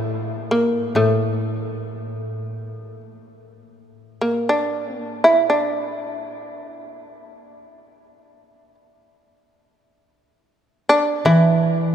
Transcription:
0.00 0.94 A2 soft
0.00 0.48 A3 medium
0.51 0.92 A#3 soft
0.95 4.03 A2 soft
0.95 3.01 A3 soft
4.21 4.50 A#3 soft
4.49 5.00 D4 medium
5.00 5.24 A#3 medium
5.24 5.49 E4 medium
5.50 8.75 D4 soft
10.89 11.24 D4 medium
11.25 11.95 E3 soft
11.25 11.95 E4 medium

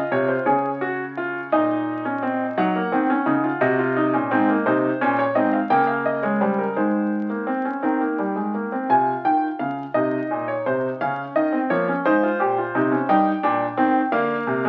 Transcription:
0.00 0.44 F4 loud
0.00 0.11 D#5 medium
0.12 0.33 C3 medium
0.12 0.29 C#5 medium
0.28 0.46 C5 medium
0.46 1.49 C#3 medium
0.46 0.68 G#4 medium
0.46 1.49 C#5 medium
0.81 1.03 F#4 medium
1.17 1.39 F4 medium
1.52 2.54 A#2 medium
1.52 2.03 D#4 medium
1.52 2.55 D#5 medium
2.05 2.22 C#4 medium
2.23 2.44 C4 medium
2.57 2.79 F#3 medium
2.57 2.75 D#4 medium
2.57 3.59 F#5 medium
2.76 2.92 A#3 medium
2.92 3.14 D#3 medium
2.92 3.09 C4 medium
3.10 3.27 C#4 medium
3.26 3.48 C#3 medium
3.26 3.44 D#4 medium
3.44 3.61 F4 medium
3.61 4.12 C3 medium
3.61 3.79 F#4 medium
3.61 4.63 D#5 medium
3.79 3.96 F4 medium
3.97 4.14 D#4 medium
4.13 4.31 A#2 medium
4.13 4.31 C#4 medium
4.31 4.53 G#2 medium
4.31 4.49 C4 medium
4.49 4.66 A#3 medium
4.66 4.88 C3 medium
4.66 4.88 D#4 medium
4.66 5.17 C5 medium
5.01 5.23 A#2 medium
5.01 5.23 C#4 medium
5.19 5.36 C#5 medium
5.35 5.57 G#2 medium
5.35 5.57 C4 medium
5.35 5.53 D#5 medium
5.53 5.71 F5 medium
5.70 6.73 C#3 medium
5.70 6.22 A#3 medium
5.70 5.88 G5 medium
5.87 6.05 F5 medium
6.06 6.23 D#5 medium
6.23 6.41 G#3 medium
6.23 6.41 C#5 medium
6.41 6.63 G3 medium
6.41 6.58 C5 medium
6.59 6.76 A#4 medium
6.76 7.80 D#3 medium
6.76 7.28 G#3 medium
6.76 7.80 C5 medium
7.30 7.47 A#3 medium
7.47 7.65 C4 medium
7.65 7.82 C#4 medium
7.82 8.86 D#3 medium
7.82 8.00 C4 medium
7.82 8.86 A#4 medium
8.00 8.18 A#3 medium
8.19 8.36 G3 medium
8.36 8.53 G#3 soft
8.55 8.72 A#3 medium
8.72 8.89 C4 medium
8.89 9.11 C3 medium
8.89 9.92 F4 medium
8.89 9.12 G#5 medium
9.25 9.47 D#3 medium
9.25 9.47 G5 medium
9.59 9.82 C#3 medium
9.59 9.81 F5 medium
9.94 10.17 C3 medium
9.94 10.97 D#4 medium
9.94 10.46 D#5 medium
10.31 10.52 A#2 medium
10.48 10.65 C#5 medium
10.66 10.88 C3 medium
10.66 10.88 C5 medium
11.01 11.23 C#3 medium
11.01 11.51 C#4 medium
11.01 11.22 F5 medium
11.36 11.57 D#3 medium
11.36 11.57 D#5 medium
11.53 11.69 C4 medium
11.70 11.92 F3 medium
11.70 11.87 A#3 medium
11.70 11.91 C#5 medium
11.88 12.04 C#4 medium
12.06 12.27 G#2 medium
12.06 12.22 D#4 medium
12.06 13.06 C5 medium
12.23 12.39 F4 medium
12.40 12.61 A#2 medium
12.40 12.56 G4 medium
12.58 12.74 F4 medium
12.75 12.96 C3 medium
12.75 12.91 D#4 medium
12.92 13.08 C#4 medium
13.09 13.30 G2 medium
13.09 13.30 D#4 medium
13.09 14.10 G5 medium
13.43 13.65 A#2 medium
13.43 13.65 D4 medium
13.77 13.99 D#3 medium
13.77 13.99 C4 medium
14.12 14.34 D3 medium
14.12 14.63 A#3 medium
14.12 14.68 F5 medium
14.47 14.68 C3 medium
14.65 14.68 G#3 medium

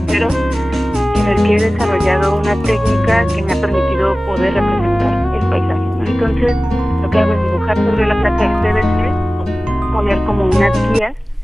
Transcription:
0.00 0.26 E2 medium
0.00 0.28 G#2 medium
0.08 0.69 F3 medium
0.08 0.69 C4 medium
0.08 0.69 D#4 medium
0.08 kick soft
0.08 cross-stick medium
0.08 snare soft
0.08 shaker medium
0.29 0.90 C#2 loud
0.29 1.13 C#3 medium
0.29 0.55 C5 medium
0.29 kick medium
0.29 snare soft
0.29 shaker medium
0.51 0.97 A#4 medium
0.51 snare soft
0.51 shaker soft
0.72 1.01 F3 medium
0.72 1.01 C4 medium
0.72 1.01 D#4 medium
0.72 cross-stick medium
0.72 snare soft
0.94 1.14 B1 medium
0.94 1.58 G#4 medium
0.94 kick soft
0.94 snare soft
0.94 shaker medium
1.15 1.35 A#1 medium
1.15 1.98 A#2 soft
1.15 1.28 G#3 medium
1.15 1.28 B3 medium
1.15 1.28 D4 medium
1.15 kick medium
1.15 cross-stick medium
1.15 snare soft
1.15 shaker medium
1.36 1.96 F2 medium
1.36 1.76 G#3 medium
1.36 1.76 B3 medium
1.36 1.76 D4 medium
1.36 snare soft
1.36 shaker soft
1.58 snare soft
1.58 shaker medium
1.79 2.40 A#3 soft
1.79 2.40 C#4 medium
1.79 2.40 F#4 medium
1.79 2.41 G#4 medium
1.79 2.19 G#5 soft
1.79 kick soft
1.79 snare soft
1.79 shaker medium
1.94 2.32 B5 soft
2.00 2.60 D#2 medium
2.00 2.84 D#3 medium
2.00 kick medium
2.00 cross-stick medium
2.00 snare soft
2.00 shaker medium
2.10 2.45 D6 soft
2.22 snare soft
2.22 shaker soft
2.43 2.72 A#3 medium
2.43 2.72 C#4 soft
2.43 2.72 F#4 medium
2.43 snare soft
2.64 2.84 A#1 medium
2.64 3.47 C#5 medium
2.64 kick soft
2.64 cross-stick medium
2.64 snare soft
2.64 shaker medium
2.86 3.05 G#1 medium
2.86 3.69 G#2 soft
2.86 3.04 F#3 soft
2.86 3.04 C4 medium
2.86 3.04 F4 medium
2.86 kick medium
2.86 snare soft
2.86 shaker medium
3.07 3.67 D#2 medium
3.07 3.47 F#3 medium
3.07 3.47 F4 medium
3.07 snare soft
3.07 shaker soft
3.28 snare soft
3.28 shaker medium
3.49 4.10 C4 medium
3.49 4.11 F4 medium
3.49 4.11 A#4 medium
3.49 3.89 D#5 soft
3.49 kick soft
3.49 cross-stick medium
3.49 snare soft
3.49 shaker medium
3.70 4.52 C#2 medium
3.70 4.55 C#3 medium
3.70 3.96 C#5 loud
3.92 4.47 C5 soft
3.92 4.16 C5 loud
4.15 4.60 A#4 medium
4.36 4.96 F3 medium
4.36 4.96 A#3 medium
4.36 4.96 C4 medium
4.56 4.76 G#1 medium
4.56 5.39 G#2 soft
4.56 4.82 G#4 medium
4.77 5.17 G#1 medium
4.77 5.25 F4 medium
4.99 5.27 F3 soft
4.99 5.27 A#3 soft
4.99 5.27 C4 medium
5.20 5.40 C#2 medium
5.24 6.07 F#4 medium
5.41 6.24 F#2 medium
5.41 6.23 F#2 medium
5.41 6.02 E3 medium
5.41 6.02 A#3 medium
5.41 6.02 C4 medium
6.06 6.66 E3 medium
6.06 6.66 A#3 medium
6.06 6.66 C4 medium
6.26 6.46 C#2 medium
6.26 7.10 C#3 medium
6.47 6.87 C#2 medium
6.47 7.03 F#5 medium
6.64 7.16 A#5 soft
6.70 7.09 E3 soft
6.70 7.09 A#3 soft
6.70 7.09 C4 medium
6.79 7.29 C6 soft
6.90 7.10 E2 medium
7.11 7.93 F2 medium
7.11 7.95 F2 medium
7.11 7.54 D#3 medium
7.11 7.55 G#3 medium
7.11 7.55 C4 medium
7.11 7.36 C#5 loud
7.34 7.59 C5 medium
7.58 8.03 A#4 loud
7.75 8.36 D#3 medium
7.75 8.36 G#3 medium
7.75 8.36 C4 medium
7.96 8.16 C2 medium
7.96 8.80 C3 soft
8.01 8.25 G#4 medium
8.17 8.57 C2 medium
8.23 8.66 F4 medium
8.38 8.78 D#3 medium
8.38 8.79 G#3 medium
8.38 8.79 C4 medium
8.38 8.93 A#5 medium
8.55 9.07 D#6 soft
8.61 8.81 F2 medium
8.61 9.48 F#4 medium
8.81 9.63 F2 medium
8.81 9.65 F3 medium
8.81 9.42 A3 medium
8.81 9.43 D#4 medium
8.81 9.43 F#4 medium
9.46 10.06 A3 medium
9.46 10.07 D#4 medium
9.46 10.07 F#4 medium
9.67 9.87 C2 medium
9.67 10.50 C3 medium
9.67 10.21 C6 medium
9.82 10.34 D#6 soft
9.88 10.28 C2 medium
10.10 10.49 A3 soft
10.10 10.49 D#4 medium
10.10 10.49 F#4 soft
10.30 10.51 B1 medium
10.51 10.99 A#1 medium
10.51 10.99 A#2 medium
10.51 10.64 G#3 soft
10.51 10.64 C#4 medium
10.51 10.65 D#4 medium
10.51 10.78 C#5 loud
10.51 10.99 G#5 soft
10.51 kick medium
10.51 snare soft
10.51 shaker medium
10.73 10.99 G#3 medium
10.73 10.99 C#4 medium
10.73 10.99 D#4 medium
10.73 10.99 C5 loud
10.73 snare soft
10.73 shaker soft
10.94 cross-stick medium
10.94 snare soft
10.94 shaker medium

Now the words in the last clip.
pero en el que he desarrollado una técnica que me ha permitido poder representar el paisaje. ¿no? Entonces, lo que hago es dibujar sobre la placa de PVC, poner como unas guías,